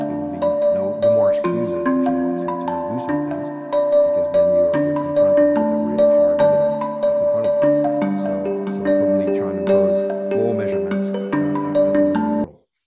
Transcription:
Already playing: D3 D4 F5
0.01 E5
0.42 D5 B5
0.62 D5
1.03 D5
1.44 F3 F4 C6
1.86 C4 C6
2.06 F5
2.48 B5
2.68 A5
3.09 D3 D4
3.31 E5
3.73 D5 B5
3.92 D5
4.34 D5
4.74 D3 D4
4.96 B5
5.16 D5
5.37 D4
5.56 A3 A5
5.98 D5
6.39 D3 D5 A5
6.81 B5
7.03 D5
7.44 D5
7.62 D3 D4
7.84 F5
8.02 G3
8.26 E5
8.45 G4
8.67 G3
8.85 D4 D5
9.28 G4
9.67 G3 G4 D5
10.10 E5
10.31 G4
10.72 G4
10.91 G3
11.14 B4
11.33 D3 D4
11.55 B5
11.75 D5
11.95 D4
12.15 A3 A5

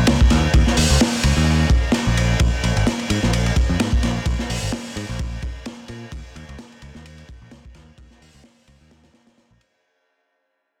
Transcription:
0.07 C#2, snare, ride
0.21 kick
0.30 D#2, snare, ride
0.54 D#2, kick, ride
0.67 snare
0.77 D#2, open hi-hat
0.90 C#2
1.01 snare, ride
1.23 C#2, ride
1.37 D#2
1.70 kick, ride
1.92 snare, ride
2.07 A#1
2.17 ride
2.40 A#1, kick, ride
2.63 A#1, ride
2.76 G#1, ride
2.87 snare, ride
2.99 ride
3.10 G#2, ride
3.23 A#1, snare
3.33 ride
3.46 ride
3.56 kick, ride
3.69 F2
3.80 G#2, snare, ride
3.92 kick
4.03 A#1, snare, ride
4.26 A#1, kick, ride
4.39 snare
4.49 A#1, open hi-hat
4.62 G#1
4.72 snare, ride
4.96 G#2, ride
5.09 A#1
5.19 kick, ride
5.42 kick, ride
5.66 snare, ride
5.88 A#2, ride
6.12 D#2, kick, ride
6.36 D#2, ride
6.48 C#2, ride
6.59 snare, ride
6.72 ride
6.82 C#2, ride
6.95 D#2, snare
7.06 ride
7.18 ride
7.29 kick, ride
7.42 A#1
7.51 C#2, snare, ride
7.65 kick
7.74 D#2, snare, ride
7.98 D#2, kick, ride
8.11 snare
8.21 D#2, open hi-hat
8.34 C#2
8.44 snare, ride
8.68 C#2, ride
8.81 D#2
8.91 snare, ride
9.04 snare, ride
9.14 snare, ride
9.27 snare, ride
9.38 snare, ride
9.50 A#1
9.61 ride

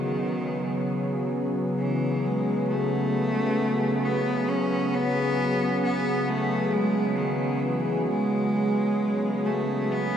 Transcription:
Already playing: C#3 D#3 F#3 B3 G#4
1.79 E3
2.26 G#3
2.69 A3
4.05 B3
4.49 C#4
4.95 B3
5.83 B3
6.28 A3
6.73 G#3
7.18 D#3
7.63 E3
8.08 G#3
9.45 A3
9.92 B3

